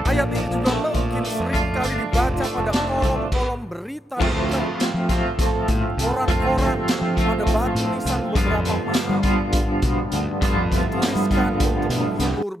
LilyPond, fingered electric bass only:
\new Staff \with { instrumentName = "Fingered electric bass" } { \clef bass \time 7/8 \key f \lydian \tempo 4 = 101 bes,,8. bes,,8 r16 bes,8 r16 f,8. g,,16 r16 | f,,8 r16 f,,8. c,16 r4. r16 | f,16 d,8 r8 f8 r8. a,16 r16 c,16 r16 | f,16 d,8 r8 f8 r8. a,16 r16 c,16 r16 |
g,16 f,8 r8 g8 r8. b,16 r16 d,16 r16 | g,16 f,8 r8 g8 r8. b,16 r16 c,16 r16 | }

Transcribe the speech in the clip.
Ayat ini juga mungkin sering kali dibaca pada kolom-kolom berita duka. Koran-koran pada batu nisan beberapa makam. Dituliskan untuk menghibur